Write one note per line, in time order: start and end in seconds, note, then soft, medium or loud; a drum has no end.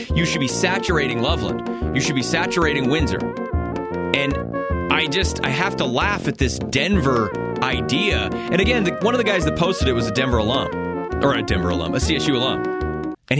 0.04 davul high soft
0.09 0.31 D#2 medium
0.09 0.53 F#4 medium
0.09 0.51 C5 medium
0.09 davul low loud
0.23 davul high soft
0.32 0.39 F#3 medium
0.32 0.41 A#3 medium
0.32 davul high medium
0.41 davul high soft
0.49 0.71 A#1 loud
0.49 0.73 A#4 medium
0.49 davul high medium
0.53 0.77 F#4 medium
0.61 davul high soft
0.71 0.78 F#3 medium
0.71 0.80 A#3 medium
0.71 0.94 F4 medium
0.71 0.90 A4 medium
0.71 davul high medium
0.81 davul high soft
0.88 1.11 D#2 medium
0.88 1.15 F#4 medium
0.88 davul high medium
0.88 davul low medium
0.92 1.14 D#4 medium
1.11 1.19 F#3 medium
1.11 1.19 A#3 medium
1.11 1.31 C#4 medium
1.11 1.30 F4 medium
1.11 davul high medium
1.28 1.57 A#1 medium
1.28 1.51 D#4 medium
1.28 1.48 F#4 medium
1.28 davul low medium
1.39 davul high soft
1.47 1.54 F#3 medium
1.47 1.85 A#3 medium
1.47 1.56 A#3 medium
1.47 1.82 F4 medium
1.47 davul high medium
1.65 1.71 F#3 medium
1.65 1.72 A#3 medium
1.65 davul high medium
1.73 davul high soft
1.81 2.03 D#2 loud
1.81 2.05 D#4 medium
1.81 2.03 F#4 medium
1.81 davul low medium
1.94 davul high soft
2.04 2.11 F#3 medium
2.04 2.11 A#3 medium
2.04 2.24 C#4 medium
2.04 2.23 F4 medium
2.04 davul high medium
2.13 davul high soft
2.20 2.42 A#1 medium
2.20 2.46 D#4 medium
2.20 2.45 F#4 medium
2.20 davul high medium
2.32 davul high soft
2.42 2.49 F#3 medium
2.42 2.50 A#3 medium
2.42 2.61 F#4 medium
2.42 2.60 A#4 medium
2.42 davul high medium
2.53 davul high soft
2.61 2.82 D#2 medium
2.61 2.85 F#4 medium
2.61 2.86 A#4 medium
2.61 davul high medium
2.61 davul low medium
2.82 2.89 F#3 medium
2.82 2.91 A#3 medium
2.82 3.03 D#4 medium
2.82 3.01 F#4 medium
2.82 davul high medium
2.99 3.28 A#1 medium
2.99 3.20 F#4 medium
2.99 3.17 A#4 loud
2.99 davul low medium
3.11 davul high soft
3.17 3.26 F#3 medium
3.17 3.26 A#3 medium
3.17 3.35 A#4 medium
3.17 davul high medium
3.22 3.38 F#4 medium
3.33 3.43 F#3 medium
3.33 3.43 A#3 medium
3.33 3.56 A4 medium
3.33 3.52 C5 medium
3.33 davul high medium
3.46 davul high soft
3.51 3.74 A#1 medium
3.51 3.77 C#4 medium
3.51 3.74 F4 loud
3.51 davul low loud
3.66 davul high soft
3.73 3.81 F3 medium
3.73 3.82 C#4 medium
3.73 3.94 F4 medium
3.73 3.93 A4 loud
3.73 davul high medium
3.85 davul high soft
3.91 4.12 F2 medium
3.91 4.18 F4 medium
3.91 4.17 A#4 loud
3.91 davul high medium
4.05 davul high soft
4.14 4.21 F3 medium
4.14 4.21 C#4 medium
4.14 4.32 A4 medium
4.14 4.31 C5 medium
4.14 davul high medium
4.24 davul high soft
4.30 4.52 A#1 medium
4.30 4.43 A#4 medium
4.30 4.41 C#5 loud
4.30 davul high medium
4.30 davul low medium
4.53 4.60 F3 medium
4.53 4.60 C#4 medium
4.53 4.74 A#4 medium
4.53 4.74 C#5 loud
4.69 4.98 F2 medium
4.69 4.96 F4 loud
4.69 4.93 C5 loud
4.69 davul low loud
4.81 davul high soft
4.90 4.97 F3 medium
4.90 4.96 C#4 medium
4.90 5.09 A#4 medium
4.90 davul high medium
4.94 5.11 F#4 medium
5.06 5.13 F3 medium
5.06 5.13 C#4 medium
5.06 5.24 F4 medium
5.06 5.23 A4 medium
5.06 davul high medium
5.14 davul high soft
5.21 5.43 F1 medium
5.21 5.30 A4 medium
5.21 davul low loud
5.27 5.36 F4 medium
5.27 5.39 A#4 medium
5.34 5.44 F#4 medium
5.34 5.84 A4 loud
5.34 davul high soft
5.42 5.50 F3 medium
5.42 5.52 A3 medium
5.42 5.86 F4 medium
5.42 davul high medium
5.54 davul high soft
5.62 5.83 C2 medium
5.62 davul high medium
5.74 davul high soft
5.82 5.89 F3 medium
5.82 5.91 A3 soft
5.82 davul high medium
5.94 davul high soft
6.01 6.23 F1 loud
6.01 davul high medium
6.01 davul low medium
6.14 davul high soft
6.24 6.31 F3 soft
6.24 6.31 A3 medium
6.24 davul high medium
6.33 davul high soft
6.41 6.69 C2 medium
6.41 davul low loud
6.61 6.67 F3 medium
6.61 6.67 A3 medium
6.61 davul high medium
6.69 davul high soft
6.77 6.85 F3 medium
6.77 6.84 A3 medium
6.77 davul high medium
6.92 7.14 D#2 medium
6.92 7.11 F#4 medium
6.92 7.07 C5 medium
6.92 davul low medium
7.05 7.23 C#5 loud
7.05 davul high soft
7.10 7.25 A#4 medium
7.15 7.22 F#3 medium
7.15 7.22 A#3 soft
7.15 davul high medium
7.22 7.35 A4 medium
7.22 7.33 C5 loud
7.26 davul high soft
7.32 7.53 A#1 medium
7.32 7.58 F#4 medium
7.32 7.54 A#4 loud
7.32 davul high medium
7.45 davul high soft
7.53 7.61 F#3 medium
7.53 7.62 A#3 medium
7.53 7.72 A4 medium
7.53 davul high medium
7.57 7.76 F4 medium
7.65 davul high soft
7.70 7.92 D#2 loud
7.70 7.95 F#4 medium
7.70 davul high medium
7.70 davul low medium
7.75 7.99 D#4 medium
7.93 8.01 F#3 medium
7.93 8.01 A#3 medium
7.93 8.12 F4 medium
7.93 davul high medium
7.97 8.14 C#4 medium
8.09 8.38 A#1 medium
8.09 8.34 D#4 medium
8.09 8.31 F#4 medium
8.09 davul low medium
8.22 davul high soft
8.29 8.36 F#3 medium
8.29 8.37 A#3 medium
8.29 8.68 A#3 medium
8.29 8.63 F4 medium
8.29 davul high medium
8.47 8.53 F#3 medium
8.47 8.54 A#3 medium
8.47 davul high medium
8.55 davul high soft
8.61 8.83 D#2 loud
8.61 8.85 F#4 medium
8.61 davul low medium
8.66 8.88 D#4 medium
8.74 davul high soft
8.83 8.92 F#3 medium
8.83 8.92 A#3 medium
8.83 9.05 C5 medium
8.83 9.02 D#5 medium
8.83 davul high medium
8.94 davul high soft
9.01 9.24 A#1 medium
9.01 9.25 A#4 loud
9.01 9.22 C#5 medium
9.01 davul high medium
9.13 davul high soft
9.23 9.31 F#3 medium
9.23 9.31 A#3 medium
9.23 9.45 A4 medium
9.23 9.42 C5 loud
9.34 davul high soft
9.40 9.62 D#2 medium
9.40 9.62 A#4 medium
9.40 9.57 D#5 loud
9.40 davul high medium
9.40 davul low medium
9.57 9.65 C5 medium
9.57 9.64 D#5 medium
9.62 9.70 F#3 medium
9.62 9.70 A#3 medium
9.62 9.81 A#4 medium
9.62 9.80 C#5 medium
9.62 davul high medium
9.79 10.09 A#1 loud
9.79 10.19 A#4 medium
9.79 10.17 D#5 loud
9.79 davul low loud
9.90 davul high soft
10.00 10.07 F#3 medium
10.00 10.06 A#3 medium
10.00 davul high medium
10.15 10.23 F#3 medium
10.15 10.22 A#3 medium
10.15 10.35 A#4 medium
10.15 10.33 C#5 medium
10.15 davul high medium
10.24 davul high soft
10.31 10.54 A#1 medium
10.31 10.46 F4 medium
10.31 10.39 C5 medium
10.31 davul low loud
10.38 10.49 C#5 medium
10.44 10.52 A#4 medium
10.44 10.73 C5 loud
10.44 davul high soft
10.50 10.76 A4 medium
10.54 10.62 F3 medium
10.54 10.62 C#4 medium
10.54 davul high medium
10.64 davul high soft
10.71 10.93 F2 medium
10.71 10.97 F4 medium
10.71 10.95 A#4 medium
10.71 davul high medium
10.85 davul high soft
10.94 11.02 F3 medium
10.94 11.01 C#4 medium
10.94 11.12 F4 medium
10.94 11.09 A4 loud
11.04 davul high soft
11.09 11.32 A#1 medium
11.09 11.33 F#4 medium
11.09 davul high medium
11.09 davul low medium
11.14 11.36 C#4 medium
11.31 11.40 F3 medium
11.31 11.40 C#4 medium
11.31 11.38 F4 medium
11.31 davul high medium
11.36 11.40 C#4 medium
11.36 11.43 D#4 medium
11.36 11.42 F#4 medium
11.40 11.51 C#4 medium
11.40 11.49 F4 medium
11.48 11.78 F2 medium
11.48 11.70 C#4 medium
11.48 11.70 F#4 medium
11.48 davul low medium
11.60 davul high soft
11.69 11.77 F3 medium
11.69 11.85 C#4 medium
11.69 11.77 C#4 medium
11.69 11.85 F4 medium
11.69 davul high medium
11.85 11.93 F3 soft
11.85 12.01 C#4 medium
11.85 11.93 C#4 medium
11.85 12.00 F4 medium
11.85 davul high medium
11.95 davul high soft
12.01 12.23 D#2 loud
12.01 12.10 D#4 medium
12.01 12.07 F#4 medium
12.01 davul low loud
12.06 12.17 F4 medium
12.06 12.15 A4 medium
12.14 13.15 D#4 medium
12.14 13.15 F#4 loud
12.25 12.31 F#3 medium
12.25 12.32 D#4 medium
12.25 davul high medium
12.33 davul high soft
12.41 12.63 A#1 medium
12.41 davul high medium
12.52 davul high soft
12.64 12.71 F#3 medium
12.64 12.71 D#4 medium
12.64 davul high medium
12.73 davul high soft
12.79 13.01 D#2 medium
12.79 davul high medium
12.79 davul low medium
12.94 davul high soft
13.03 13.09 F#3 soft
13.03 13.09 D#4 medium
13.03 davul high medium
13.12 davul high soft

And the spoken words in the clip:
You should be saturating Loveland. You should be saturating Windsor. And I just I have to laugh at this Denver idea. And again, the, one of the guys that posted it was a Denver alum or a Denver alum, a CSU alum. And